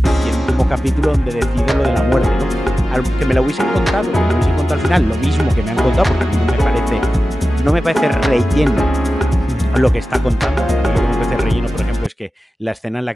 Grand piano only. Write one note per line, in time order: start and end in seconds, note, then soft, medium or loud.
0.04 0.93 F3 medium
0.04 0.93 C4 medium
0.04 0.94 C#4 medium
0.04 0.94 D#4 medium
0.04 0.94 G#4 medium
1.58 1.69 G#4 medium
1.58 1.68 C#5 medium
1.69 1.84 A#4 medium
1.69 1.84 D#5 medium
1.85 1.96 C5 medium
1.85 1.96 F5 medium
1.96 2.12 A#4 medium
1.96 2.11 D#5 medium
2.12 2.23 F4 medium
2.12 2.38 C5 medium
2.22 3.11 F#3 medium
2.22 3.11 A#3 medium
2.22 3.12 C#4 medium
2.22 3.12 F4 medium
2.22 3.13 G#4 medium
3.58 4.11 F#3 medium
3.58 4.14 A#3 medium
3.58 4.15 C#4 medium
3.58 4.15 F4 medium
3.58 3.68 G#4 medium
3.68 4.19 A#4 medium
4.13 5.02 F#3 medium
4.13 5.02 B3 medium
4.13 5.03 D#4 medium
4.13 5.03 E4 medium
4.13 5.03 G#4 loud
5.77 6.45 F#3 medium
5.77 6.45 B3 medium
5.77 6.45 D#4 medium
5.77 6.46 E4 medium
5.77 6.46 G#4 medium
6.58 7.47 A3 medium
6.58 7.48 B3 medium
6.58 7.48 C#4 medium
6.58 7.49 E4 medium
6.58 7.49 G#4 loud
7.95 8.63 A3 medium
7.95 8.63 B3 medium
7.95 8.64 C#4 medium
7.95 8.64 E4 medium
7.95 8.64 G#4 medium
8.77 9.66 F3 medium
8.77 9.66 C4 medium
8.77 9.66 C#4 medium
8.77 9.67 D#4 medium
8.77 9.67 G#4 medium
10.42 10.57 G#4 medium
10.42 10.57 C#5 medium
10.58 10.69 C5 medium
10.58 10.69 F5 medium
10.69 10.84 A#4 medium
10.69 10.84 D#5 medium
10.85 10.96 G#4 medium
10.85 11.11 C#5 medium
10.95 11.84 F#3 medium
10.95 11.84 A#3 medium
10.95 11.85 C#4 medium
10.95 11.85 F4 medium
10.95 11.85 G#4 medium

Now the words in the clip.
Y el último capítulo donde decide lo de la muerte, ¿no? Que me la hubiesen contado, que me hubiesen contado al final, lo mismo que me han contado, porque a mí no me parece, no me parece relleno lo que está contando. A mí lo que me parece relleno, por ejemplo, es que la escena en la